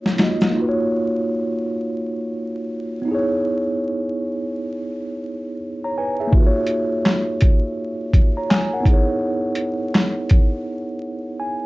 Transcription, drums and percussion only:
0.06 snare medium
0.06 shaker soft
0.18 snare medium
0.18 closed hi-hat medium
0.18 shaker soft
0.41 snare medium
0.41 shaker soft
6.33 kick loud
6.67 closed hi-hat medium
7.06 snare medium
7.06 clap medium
7.41 kick medium
7.41 closed hi-hat medium
8.13 kick medium
8.13 closed hi-hat medium
8.51 snare loud
8.51 clap medium
8.86 kick medium
8.86 closed hi-hat medium
9.55 closed hi-hat medium
9.95 snare loud
9.95 clap medium
10.29 kick medium
10.29 closed hi-hat medium

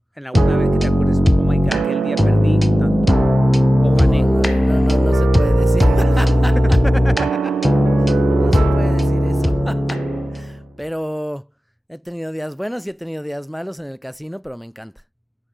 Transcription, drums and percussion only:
0.35 kick loud
0.35 closed hi-hat medium
0.81 closed hi-hat soft
1.26 kick medium
1.26 closed hi-hat soft
1.71 finger snap medium
1.71 closed hi-hat medium
2.17 closed hi-hat soft
2.62 closed hi-hat soft
3.07 kick loud
3.07 closed hi-hat medium
3.54 closed hi-hat soft
3.99 kick medium
3.99 closed hi-hat soft
4.44 finger snap medium
4.44 closed hi-hat medium
4.90 closed hi-hat soft
5.34 kick medium
5.34 closed hi-hat soft
5.80 kick loud
5.80 closed hi-hat medium
6.27 closed hi-hat soft
6.72 kick medium
6.72 closed hi-hat soft
7.17 finger snap medium
7.17 closed hi-hat medium
7.63 closed hi-hat soft
8.07 closed hi-hat soft
8.53 kick medium
8.53 closed hi-hat medium
8.99 closed hi-hat soft
9.44 kick medium
9.44 closed hi-hat soft
9.89 finger snap medium
9.89 closed hi-hat medium
10.35 closed hi-hat soft
10.80 kick medium
10.80 closed hi-hat soft

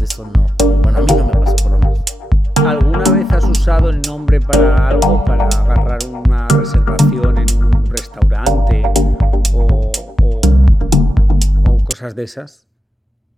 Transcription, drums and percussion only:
0.10 closed hi-hat medium
0.35 kick loud
0.60 closed hi-hat medium
0.84 kick loud
1.09 closed hi-hat medium
1.33 kick loud
1.58 closed hi-hat medium
1.82 kick loud
2.07 closed hi-hat medium
2.32 kick loud
2.56 closed hi-hat medium
2.81 kick loud
3.06 closed hi-hat medium
3.30 kick loud
3.55 closed hi-hat medium
3.79 kick loud
4.04 closed hi-hat medium
4.28 kick loud
4.53 closed hi-hat medium
4.78 kick loud
5.02 closed hi-hat medium
5.27 kick loud
5.51 closed hi-hat medium
5.76 kick loud
6.01 closed hi-hat medium
6.25 kick loud
6.50 closed hi-hat medium
6.74 kick loud
6.99 closed hi-hat medium
7.24 kick loud
7.48 closed hi-hat medium
7.73 kick loud
7.97 closed hi-hat medium
8.22 kick loud
8.46 closed hi-hat medium
8.71 kick loud
8.96 closed hi-hat medium
9.20 kick loud
9.45 closed hi-hat medium
9.69 kick loud
9.94 closed hi-hat medium
10.19 kick loud
10.43 closed hi-hat medium
10.68 kick loud
10.92 closed hi-hat medium
11.17 kick loud
11.42 closed hi-hat medium
11.66 kick loud

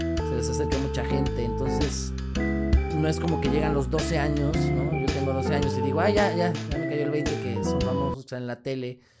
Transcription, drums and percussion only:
0.00 ride soft
0.17 kick soft
0.17 ride medium
0.72 kick soft
0.72 snare medium
0.72 hi-hat pedal soft
0.72 ride medium
1.26 kick soft
1.26 ride soft
1.81 kick soft
1.81 snare medium
1.81 hi-hat pedal soft
1.81 ride medium
2.18 ride soft
2.35 kick soft
2.35 ride medium
2.73 kick medium
2.73 ride medium
2.90 hi-hat pedal soft
3.28 ride soft
3.44 kick soft
3.44 ride medium
3.98 kick soft
3.98 snare medium
3.98 hi-hat pedal medium
3.98 ride medium
4.37 ride soft
4.53 kick soft
4.53 ride medium
5.08 kick soft
5.08 snare medium
5.08 hi-hat pedal medium
5.08 ride medium
5.62 kick soft
5.62 ride medium
6.17 kick soft
6.17 snare medium
6.17 hi-hat pedal soft
6.17 ride medium
6.55 snare soft
6.55 ride soft
6.71 kick soft
6.71 ride soft
7.26 kick soft
7.26 snare medium
7.26 hi-hat pedal medium
7.26 ride medium
7.80 kick soft
7.80 ride medium

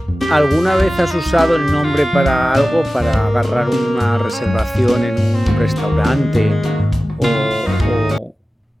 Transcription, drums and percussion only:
0.21 snare loud
0.21 closed hi-hat medium
0.51 open hi-hat medium
0.80 kick loud
0.80 closed hi-hat medium
0.96 snare soft
1.09 closed hi-hat soft
1.38 snare loud
1.38 closed hi-hat medium
1.68 closed hi-hat medium
1.97 closed hi-hat medium
2.26 kick medium
2.26 closed hi-hat medium
2.55 snare loud
2.55 closed hi-hat medium
2.85 snare soft
2.85 open hi-hat medium
3.13 kick medium
3.13 closed hi-hat medium
3.43 snare soft
3.43 closed hi-hat medium
3.72 snare loud
3.72 closed hi-hat medium
4.00 closed hi-hat medium
4.30 closed hi-hat medium
4.59 kick medium
4.59 closed hi-hat medium
4.75 snare soft
4.88 snare loud
4.88 closed hi-hat medium
5.17 open hi-hat medium
5.46 kick loud
5.46 closed hi-hat medium
5.46 muted conga soft
5.76 snare soft
5.76 closed hi-hat medium
6.05 snare loud
6.05 closed hi-hat medium
6.05 high conga medium
6.35 closed hi-hat medium
6.35 muted conga soft
6.63 closed hi-hat medium
6.63 muted conga soft
6.63 high conga medium
6.93 kick medium
6.93 closed hi-hat medium
6.93 muted conga soft
7.22 snare loud
7.22 closed hi-hat medium
7.22 high conga medium
7.51 open hi-hat medium
7.80 kick loud
7.80 closed hi-hat medium
7.80 muted conga soft
8.09 snare soft
8.09 closed hi-hat medium

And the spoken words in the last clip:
¿Alguna vez has usado el nombre para algo, para agarrar una reservación en un restaurante o, o,